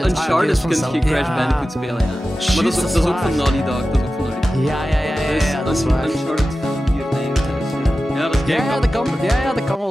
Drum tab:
CC |----------------|x---------------|----------------|----------------|
HH |----------------|xxoxxxoxxxoxxxox|xxoxxxoxxxoxxxox|xxoxxxoxxxoxxxox|
CP |----------------|----x-------x---|----x-x---x-x---|----x-x-----x---|
T1 |----------------|----------o--o--|-o-------------o|----------o--o--|
BD |o---o---o---o---|o---o---o---o---|o---o---o---o---|o---o---o---o---|

CC |----------------|
HH |xxoxxxoxxxoxxxox|
CP |----x-----x-x---|
T1 |-o-------------o|
BD |o---o---o---o---|